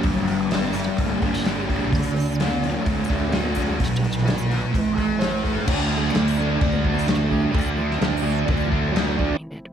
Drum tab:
CC |----------------|----------------|----------------|x---x---x---x---|
HH |o-o-o-o-o-o-o-o-|o-o-o-o-o-o-o-o-|o-o-o-o-o-o-o-o-|----------------|
SD |----o-------o---|----o-------o---|---oo-------o---|---oo-o-----o---|
BD |o-------o-o---o-|o-------o-o---o-|o-------o-o---o-|o-------o-o---o-|

CC |x---x---x---x---|
HH |----------------|
SD |---oo-------o---|
BD |o-------o-o---o-|